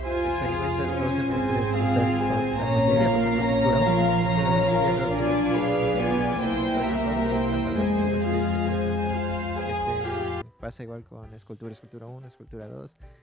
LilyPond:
<<
  \new Staff \with { instrumentName = "Violin section" } { \time 6/8 \key f \minor \tempo 4. = 46 aes''8 f''8 aes''8 aes''8 f''8 aes''8 | bes''8 f''8 bes''8 f''8 bes''8 f''8 | gis''8 f''8 gis''8 g''8 e''8 g''8 | aes''8 f''8 aes''8 f''8 aes''8 f''8 | }
  \new Staff \with { instrumentName = "Violin section" } { \time 6/8 \key f \minor c''8 aes'8 c''8 c''8 aes'8 c''8 | des''8 bes'8 des''8 bes'8 des''8 bes'8 | d''8 b'8 d''8 c''8 bes'8 c''8 | c''8 aes'8 c''8 c''8 aes'8 g'8 | }
  \new Staff \with { instrumentName = "Viola section" } { \time 6/8 \key f \minor f'8 aes'8 f'8 aes'8 f'8 aes'8 | des'8 f'8 des'8 f'8 des'8 f'8 | f'8 gis'8 f'8 e'8 g'8 e'8 | aes'8 f'8 aes'8 f'8 aes'8 f'8 | }
  \new Staff \with { instrumentName = "Cello section" } { \time 6/8 \key f \minor f'4 des'8 c'4. | bes4. f4. | d'4 b8 bes4. | aes4. r4. | }
  \new Staff \with { instrumentName = "Double bass section" } { \clef bass \time 6/8 \key f \minor f,,4. aes,,4. | bes,,2. | b,,4. c,4. | f,2~ f,8. r16 | }
>>